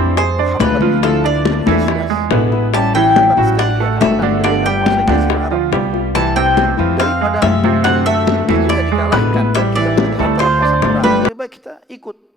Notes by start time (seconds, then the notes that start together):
Already playing: F2 E3 G3 C4 D4 E4 C5 D5
0.17 G#4 C5 G#5, muted nylon-string guitar stroke, high bongo, high conga
0.38 D4 D5, high conga
0.60 D2 C3 F3 G#3 D4 F4 B4, high bongo, low bongo, high conga
0.81 F3 G#3 D4 F4, high conga
1.02 D3 F3 A3 D4 E4 F4 A4, high bongo, high conga
1.24 D4 D5, high bongo, high conga
1.45 high bongo, high conga
1.66 E2 E3 F3 A3 D4 E4, high bongo, high conga
1.88 muted nylon-string guitar stroke, high bongo, high conga
2.10 G#3 G#4, high conga
2.30 A1 B2 D3 G#3 B3 E4 B4, high bongo, low bongo, high conga
2.52 G#3 B3 E4, high bongo
2.73 E3 G3 C#4 E4 G4 A5, high bongo, high conga
2.95 E3 E4 G5, high conga
3.16 high bongo, high conga
3.37 A1 F#3 G3 C#4 E4 F#4, high conga
3.58 D4 D5 F#5, muted nylon-string guitar stroke, high bongo, high conga
3.80 A3 A4, high conga
4.00 G1 D3 A3 C4 F#4 E5, high bongo, low bongo, high conga
4.22 D3 A3 C4 D4 F#4, high conga
4.43 D3 G3 B3 D4 F4 D5, high bongo, high conga
4.65 G3 G4 G5, high bongo, high conga
4.86 high bongo, high conga
5.08 D2 D3 B3 D4 F4, high bongo, high conga
5.29 muted nylon-string guitar stroke, high bongo, high conga
5.50 F3 F4, high conga
5.71 C2 G3 B3 F4 G4, high bongo, low bongo, high conga
5.92 B3 F4, high bongo
6.14 C3 E3 G3 C4 E4 A5, high bongo, high conga
6.36 C3 C4 G5, high conga
6.57 high bongo, high conga
6.78 F2 E3 F3 G3 C4 E4 F4, high conga
6.99 C4 C5 F5, muted nylon-string guitar stroke, high bongo, high conga
7.21 G#3 G#4, high conga
7.42 F#2 C3 F3 G#3 C4 F4 E5, high bongo, low bongo, high conga
7.63 C3 G#3 C4 F4, high conga
7.84 C3 D3 A3 C4 F#4 F#5, high bongo, high conga
8.06 A3 A4 E5, high bongo, high conga
8.27 high bongo, high conga
8.48 E2 E3 A3 C4 E4 F#4, high bongo, high conga
8.69 D5, muted nylon-string guitar stroke, high bongo, high conga
8.91 G#3 G#4, high conga
9.12 A1 B2 D3 G#3 B3 E4 B4, high bongo, low bongo, high conga
9.34 G#3 B3 E4, high bongo, high conga
9.55 E3 G3 C4 E4 G4 E5, high bongo, high conga
9.76 E3 E4 D5, high conga
9.98 high bongo, high conga
10.19 D2 G3 A3 C4 E4 A4, high conga
10.39 F4 C5 F5, muted nylon-string guitar stroke, high bongo, high conga
10.62 D4 D5, high conga
10.82 G1 D3 A3 D4 F4, high bongo, low bongo, high conga
11.03 G3 A3 D4 F4 G4 B4, high conga
11.24 B2 D3 G3 B3, high bongo, high conga